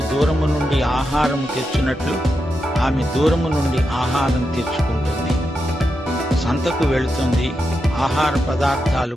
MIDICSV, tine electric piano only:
0, 0, Header, 1, 2, 480
1, 0, Start_track
1, 0, Tempo, 508475
1, 1645, Time_signature, 4, 2, 24, 8
1, 8526, End_track
2, 0, Start_track
2, 0, Title_t, "Tine electric piano"
2, 0, Program_c, 0, 4
2, 0, Note_on_c, 0, 57, 93
2, 0, Note_on_c, 0, 62, 80
2, 0, Note_on_c, 0, 64, 77
2, 0, Note_on_c, 0, 66, 81
2, 0, Note_on_c, 0, 73, 98
2, 299, Note_off_c, 0, 57, 0
2, 300, Note_off_c, 0, 62, 0
2, 302, Note_off_c, 0, 64, 0
2, 302, Note_off_c, 0, 66, 0
2, 304, Note_off_c, 0, 73, 0
2, 329, Note_on_c, 0, 57, 70
2, 331, Note_on_c, 0, 62, 68
2, 334, Note_on_c, 0, 64, 61
2, 336, Note_on_c, 0, 66, 63
2, 338, Note_on_c, 0, 74, 80
2, 540, Note_off_c, 0, 57, 0
2, 541, Note_off_c, 0, 62, 0
2, 542, Note_off_c, 0, 64, 0
2, 543, Note_off_c, 0, 66, 0
2, 544, Note_off_c, 0, 74, 0
2, 569, Note_on_c, 0, 57, 84
2, 571, Note_on_c, 0, 62, 76
2, 574, Note_on_c, 0, 64, 80
2, 577, Note_on_c, 0, 66, 79
2, 579, Note_on_c, 0, 71, 94
2, 897, Note_off_c, 0, 57, 0
2, 898, Note_off_c, 0, 62, 0
2, 900, Note_off_c, 0, 64, 0
2, 901, Note_off_c, 0, 66, 0
2, 902, Note_off_c, 0, 71, 0
2, 1401, Note_on_c, 0, 55, 79
2, 1404, Note_on_c, 0, 62, 72
2, 1407, Note_on_c, 0, 64, 72
2, 1410, Note_on_c, 0, 66, 73
2, 1411, Note_on_c, 0, 71, 83
2, 1856, Note_off_c, 0, 55, 0
2, 1858, Note_off_c, 0, 62, 0
2, 1859, Note_off_c, 0, 64, 0
2, 1860, Note_off_c, 0, 66, 0
2, 1861, Note_off_c, 0, 71, 0
2, 1883, Note_on_c, 0, 55, 85
2, 1885, Note_on_c, 0, 62, 77
2, 1888, Note_on_c, 0, 64, 79
2, 1890, Note_on_c, 0, 78, 83
2, 1893, Note_on_c, 0, 71, 96
2, 2220, Note_off_c, 0, 55, 0
2, 2221, Note_off_c, 0, 62, 0
2, 2222, Note_off_c, 0, 64, 0
2, 2223, Note_off_c, 0, 78, 0
2, 2225, Note_off_c, 0, 71, 0
2, 2247, Note_on_c, 0, 55, 69
2, 2248, Note_on_c, 0, 62, 67
2, 2251, Note_on_c, 0, 64, 65
2, 2253, Note_on_c, 0, 66, 65
2, 2256, Note_on_c, 0, 73, 76
2, 2459, Note_off_c, 0, 55, 0
2, 2459, Note_off_c, 0, 62, 0
2, 2461, Note_off_c, 0, 64, 0
2, 2462, Note_off_c, 0, 66, 0
2, 2463, Note_off_c, 0, 73, 0
2, 2488, Note_on_c, 0, 55, 86
2, 2489, Note_on_c, 0, 62, 79
2, 2491, Note_on_c, 0, 64, 83
2, 2493, Note_on_c, 0, 78, 77
2, 2497, Note_on_c, 0, 69, 99
2, 2816, Note_off_c, 0, 55, 0
2, 2817, Note_off_c, 0, 62, 0
2, 2818, Note_off_c, 0, 64, 0
2, 2819, Note_off_c, 0, 78, 0
2, 2821, Note_off_c, 0, 69, 0
2, 2838, Note_on_c, 0, 55, 71
2, 2842, Note_on_c, 0, 62, 68
2, 2846, Note_on_c, 0, 64, 68
2, 2852, Note_on_c, 0, 78, 70
2, 2856, Note_on_c, 0, 71, 79
2, 3774, Note_off_c, 0, 55, 0
2, 3776, Note_off_c, 0, 62, 0
2, 3778, Note_off_c, 0, 64, 0
2, 3781, Note_off_c, 0, 78, 0
2, 3783, Note_off_c, 0, 71, 0
2, 3801, Note_on_c, 0, 55, 86
2, 3804, Note_on_c, 0, 62, 78
2, 3806, Note_on_c, 0, 64, 82
2, 3808, Note_on_c, 0, 78, 79
2, 3811, Note_on_c, 0, 71, 94
2, 4139, Note_off_c, 0, 55, 0
2, 4140, Note_off_c, 0, 62, 0
2, 4141, Note_off_c, 0, 64, 0
2, 4142, Note_off_c, 0, 78, 0
2, 4144, Note_off_c, 0, 71, 0
2, 4168, Note_on_c, 0, 55, 71
2, 4170, Note_on_c, 0, 62, 67
2, 4173, Note_on_c, 0, 64, 65
2, 4176, Note_on_c, 0, 66, 67
2, 4178, Note_on_c, 0, 73, 81
2, 4379, Note_off_c, 0, 55, 0
2, 4381, Note_off_c, 0, 62, 0
2, 4382, Note_off_c, 0, 64, 0
2, 4383, Note_off_c, 0, 66, 0
2, 4384, Note_off_c, 0, 73, 0
2, 4407, Note_on_c, 0, 55, 88
2, 4409, Note_on_c, 0, 62, 83
2, 4411, Note_on_c, 0, 64, 80
2, 4414, Note_on_c, 0, 78, 77
2, 4416, Note_on_c, 0, 69, 95
2, 4736, Note_off_c, 0, 55, 0
2, 4737, Note_off_c, 0, 62, 0
2, 4738, Note_off_c, 0, 64, 0
2, 4739, Note_off_c, 0, 78, 0
2, 4741, Note_off_c, 0, 69, 0
2, 4758, Note_on_c, 0, 55, 74
2, 4762, Note_on_c, 0, 62, 64
2, 4767, Note_on_c, 0, 64, 66
2, 4772, Note_on_c, 0, 78, 68
2, 4776, Note_on_c, 0, 71, 84
2, 5694, Note_off_c, 0, 55, 0
2, 5697, Note_off_c, 0, 62, 0
2, 5699, Note_off_c, 0, 64, 0
2, 5701, Note_off_c, 0, 78, 0
2, 5703, Note_off_c, 0, 71, 0
2, 5718, Note_on_c, 0, 55, 91
2, 5721, Note_on_c, 0, 62, 77
2, 5723, Note_on_c, 0, 64, 79
2, 5725, Note_on_c, 0, 78, 82
2, 5727, Note_on_c, 0, 71, 98
2, 6057, Note_off_c, 0, 55, 0
2, 6059, Note_off_c, 0, 62, 0
2, 6060, Note_off_c, 0, 64, 0
2, 6061, Note_off_c, 0, 78, 0
2, 6062, Note_off_c, 0, 71, 0
2, 6083, Note_on_c, 0, 55, 74
2, 6085, Note_on_c, 0, 62, 65
2, 6088, Note_on_c, 0, 64, 65
2, 6089, Note_on_c, 0, 66, 65
2, 6092, Note_on_c, 0, 73, 83
2, 6297, Note_off_c, 0, 55, 0
2, 6298, Note_off_c, 0, 62, 0
2, 6299, Note_off_c, 0, 64, 0
2, 6300, Note_off_c, 0, 66, 0
2, 6302, Note_off_c, 0, 73, 0
2, 6323, Note_on_c, 0, 55, 91
2, 6326, Note_on_c, 0, 62, 81
2, 6328, Note_on_c, 0, 64, 81
2, 6330, Note_on_c, 0, 78, 78
2, 6333, Note_on_c, 0, 69, 99
2, 6654, Note_off_c, 0, 55, 0
2, 6655, Note_off_c, 0, 62, 0
2, 6656, Note_off_c, 0, 64, 0
2, 6657, Note_off_c, 0, 78, 0
2, 6659, Note_off_c, 0, 69, 0
2, 6673, Note_on_c, 0, 55, 74
2, 6677, Note_on_c, 0, 62, 66
2, 6682, Note_on_c, 0, 64, 72
2, 6687, Note_on_c, 0, 78, 70
2, 6692, Note_on_c, 0, 71, 81
2, 7612, Note_off_c, 0, 55, 0
2, 7614, Note_off_c, 0, 62, 0
2, 7616, Note_off_c, 0, 64, 0
2, 7619, Note_off_c, 0, 78, 0
2, 7621, Note_off_c, 0, 71, 0
2, 7640, Note_on_c, 0, 55, 87
2, 7641, Note_on_c, 0, 62, 85
2, 7644, Note_on_c, 0, 64, 79
2, 7647, Note_on_c, 0, 78, 84
2, 7649, Note_on_c, 0, 71, 93
2, 7978, Note_off_c, 0, 55, 0
2, 7979, Note_off_c, 0, 62, 0
2, 7981, Note_off_c, 0, 64, 0
2, 7982, Note_off_c, 0, 78, 0
2, 7983, Note_off_c, 0, 71, 0
2, 8008, Note_on_c, 0, 55, 72
2, 8009, Note_on_c, 0, 62, 69
2, 8013, Note_on_c, 0, 64, 66
2, 8014, Note_on_c, 0, 66, 64
2, 8017, Note_on_c, 0, 73, 78
2, 8220, Note_off_c, 0, 55, 0
2, 8220, Note_off_c, 0, 62, 0
2, 8222, Note_off_c, 0, 64, 0
2, 8222, Note_off_c, 0, 66, 0
2, 8224, Note_off_c, 0, 73, 0
2, 8245, Note_on_c, 0, 55, 88
2, 8247, Note_on_c, 0, 62, 80
2, 8249, Note_on_c, 0, 64, 83
2, 8252, Note_on_c, 0, 78, 79
2, 8255, Note_on_c, 0, 69, 99
2, 8526, Note_off_c, 0, 55, 0
2, 8526, Note_off_c, 0, 62, 0
2, 8526, Note_off_c, 0, 64, 0
2, 8526, Note_off_c, 0, 69, 0
2, 8526, Note_off_c, 0, 78, 0
2, 8526, End_track
0, 0, End_of_file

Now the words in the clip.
దూరము నుండి ఆహారము తెచ్చునట్లు ఆమె దూరము నుండి ఆహారం తెచ్చుకుంటుంది సంతకు వెళుతుంది ఆహార పదార్థాలు